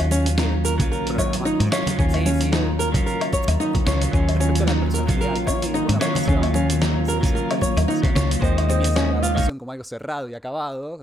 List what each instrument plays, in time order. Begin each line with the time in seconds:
Already playing: fretless electric bass D#2, ambient pad D#3 F#3 A#3 F4, clean electric guitar F#3 C#4 F4
0.11 nylon-string guitar C#4, muted conga, shaker
0.26 closed hi-hat, shaker
0.38 nylon-string guitar D#4, snare, shaker
0.65 nylon-string guitar A#4, shaker
0.78 clean electric guitar F#3 C#4, kick, closed hi-hat, muted conga, high conga, low conga, shaker
0.82 clean electric guitar F4
0.92 fretless electric bass A#1, nylon-string guitar A#4, shaker
1.07 closed hi-hat
1.18 nylon-string guitar C#5, kick, high conga, low woodblock, shaker
1.33 closed hi-hat, muted conga, shaker
1.45 nylon-string guitar D#4, shaker
1.60 fretless electric bass G#2, closed hi-hat
1.71 clean electric guitar F#3 C#4 F4, nylon-string guitar C#5, snare, low woodblock, shaker
1.87 closed hi-hat, muted conga, high conga, low conga, shaker
1.97 fretless electric bass D#2, clean electric guitar F#3 C#4 F4, nylon-string guitar C#4, kick, shaker
2.14 closed hi-hat, low woodblock
2.26 nylon-string guitar C#4, muted conga, high conga, shaker
2.41 closed hi-hat, shaker
2.52 nylon-string guitar D#4, snare, shaker
2.79 nylon-string guitar A#4, shaker
2.92 clean electric guitar F#3 C#4, kick, closed hi-hat, muted conga, high conga, low conga, shaker
2.96 clean electric guitar F4
3.06 nylon-string guitar A#4, shaker
3.21 closed hi-hat, low woodblock
3.33 nylon-string guitar C#5, kick, muted conga, high conga, shaker
3.47 fretless electric bass D#2, closed hi-hat, high conga, low woodblock, shaker
3.60 nylon-string guitar D#4, shaker
3.75 kick, closed hi-hat, high conga, low conga
3.85 fretless electric bass C#2, clean electric guitar F#3 C#4 F4, nylon-string guitar C#5, snare, low conga, shaker
4.02 closed hi-hat, shaker
4.11 fretless electric bass D#2, clean electric guitar F#3 C#4, nylon-string guitar C#4, kick, shaker
4.15 clean electric guitar F4
4.29 closed hi-hat, low woodblock
4.40 nylon-string guitar C#4, muted conga, shaker
4.55 closed hi-hat, shaker
4.67 nylon-string guitar D#4, snare, shaker
4.94 nylon-string guitar A#4, shaker
5.07 clean electric guitar F#3 C#4, kick, closed hi-hat, muted conga, high conga, low conga, shaker
5.11 clean electric guitar F4
5.20 fretless electric bass A#1, nylon-string guitar A#4, shaker
5.36 closed hi-hat
5.47 nylon-string guitar C#5, kick, high conga, low woodblock, shaker
5.62 closed hi-hat, muted conga, shaker
5.74 nylon-string guitar D#4, shaker
5.89 fretless electric bass G#2, closed hi-hat
6.00 clean electric guitar F#3 C#4 F4, nylon-string guitar C#5, snare, low woodblock, shaker
6.15 closed hi-hat, muted conga, high conga, low conga, shaker
6.25 fretless electric bass D#2, clean electric guitar F#3 C#4 F4, nylon-string guitar C#4, kick, shaker
6.43 closed hi-hat, low woodblock
6.54 nylon-string guitar C#4, muted conga, high conga, shaker
6.70 closed hi-hat, shaker
6.81 nylon-string guitar D#4, snare, shaker
7.08 nylon-string guitar A#4, shaker
7.21 clean electric guitar F#3 C#4 F4, kick, closed hi-hat, muted conga, high conga, low conga, shaker
7.35 nylon-string guitar A#4, shaker
7.51 closed hi-hat, low woodblock
7.61 nylon-string guitar C#5, kick, muted conga, high conga, shaker
7.77 fretless electric bass D#2, closed hi-hat, high conga, low woodblock, shaker
7.88 nylon-string guitar D#4, shaker
8.02 clean electric guitar F#3 C#4 F4, kick, closed hi-hat, high conga, low conga
8.15 fretless electric bass C#2, nylon-string guitar C#5, snare, low conga, shaker
8.31 closed hi-hat, shaker
8.40 fretless electric bass D#2, ambient pad C#3 G#3, clean electric guitar G#3 D#4 C5, nylon-string guitar C4, singing bowl A#4, soft synth lead D#5, kick
8.44 shaker
8.58 closed hi-hat, low woodblock
8.69 nylon-string guitar C4, muted conga, shaker
8.84 closed hi-hat, shaker
8.96 nylon-string guitar C#4, snare, shaker
9.22 nylon-string guitar F4, soft synth lead F5, shaker
9.35 clean electric guitar G#3 C#5, kick, closed hi-hat, muted conga, high conga, low conga, shaker
9.39 clean electric guitar D#4